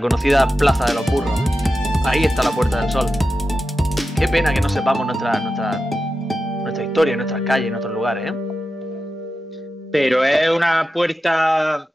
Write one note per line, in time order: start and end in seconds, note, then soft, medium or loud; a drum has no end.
0.11 0.67 G1 loud
0.11 6.26 D3 medium
0.11 6.26 G3 medium
0.11 6.26 A#3 medium
0.11 0.38 A#5 loud
0.11 kick loud
0.11 closed hi-hat medium
0.20 closed hi-hat medium
0.30 closed hi-hat medium
0.40 0.48 A5 medium
0.40 closed hi-hat medium
0.49 closed hi-hat medium
0.59 closed hi-hat medium
0.69 0.87 G1 loud
0.69 0.85 A#5 medium
0.69 kick medium
0.69 closed hi-hat medium
0.75 closed hi-hat medium
0.82 closed hi-hat medium
0.88 1.25 D5 loud
0.88 snare loud
0.88 clap loud
0.88 closed hi-hat medium
0.98 closed hi-hat medium
1.07 1.38 A#1 loud
1.07 1.23 G5 medium
1.07 kick loud
1.07 closed hi-hat medium
1.17 closed hi-hat medium
1.27 1.45 F5 medium
1.27 1.63 A#5 medium
1.36 1.46 D3 loud
1.36 closed hi-hat medium
1.46 1.65 G1 loud
1.46 1.65 G5 medium
1.46 kick medium
1.46 closed hi-hat medium
1.53 closed hi-hat medium
1.59 closed hi-hat medium
1.65 1.93 G1 loud
1.65 1.81 G5 medium
1.65 2.78 A5 loud
1.65 kick loud
1.65 closed hi-hat medium
1.75 closed hi-hat soft
1.85 2.01 A5 medium
1.85 closed hi-hat medium
1.95 2.23 G1 loud
1.95 kick loud
1.95 closed hi-hat medium
2.04 2.20 A#5 medium
2.04 closed hi-hat medium
2.14 closed hi-hat medium
2.24 2.42 G1 loud
2.24 2.39 G5 medium
2.24 kick medium
2.24 closed hi-hat medium
2.30 closed hi-hat medium
2.37 closed hi-hat medium
2.43 2.70 A5 medium
2.43 snare loud
2.43 clap loud
2.43 closed hi-hat medium
2.53 closed hi-hat medium
2.62 3.18 F1 loud
2.62 kick loud
2.62 closed hi-hat medium
2.72 2.80 G5 medium
2.72 closed hi-hat medium
2.82 3.18 F5 medium
2.91 closed hi-hat medium
3.01 closed hi-hat medium
3.08 closed hi-hat medium
3.14 closed hi-hat medium
3.20 3.58 G1 loud
3.20 3.48 A#5 loud
3.20 kick loud
3.20 closed hi-hat medium
3.30 closed hi-hat soft
3.40 closed hi-hat medium
3.50 3.57 A5 medium
3.50 closed hi-hat medium
3.59 closed hi-hat medium
3.69 closed hi-hat medium
3.79 3.97 G1 loud
3.79 3.94 A#5 medium
3.79 kick medium
3.79 closed hi-hat medium
3.85 closed hi-hat medium
3.91 closed hi-hat medium
3.98 snare loud
3.98 clap loud
3.98 closed hi-hat medium
4.08 closed hi-hat medium
4.17 4.54 G1 loud
4.17 4.33 G5 medium
4.17 kick loud
4.17 closed hi-hat medium
4.27 closed hi-hat medium
4.37 4.73 A#5 medium
4.46 closed hi-hat medium
4.56 4.74 G2 loud
4.56 kick loud
4.56 closed hi-hat medium
4.62 closed hi-hat medium
4.69 closed hi-hat medium
4.75 4.91 G5 medium
4.95 5.10 A5 medium
5.14 5.30 A#5 medium
5.33 5.70 G5 loud
5.72 5.88 F5 medium
5.92 6.07 G5 medium
6.30 9.83 G3 medium
6.30 9.83 G4 medium
6.30 9.83 A#4 medium
6.30 9.83 D5 medium
6.30 7.42 G5 medium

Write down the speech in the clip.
conocida Plaza de los Burros. Ahí está la Puerta del Sol. Qué pena que no sepamos nuestra, nuestra, nuestra historia, nuestras calles, nuestros lugares, ¿eh? Pero es una puerta,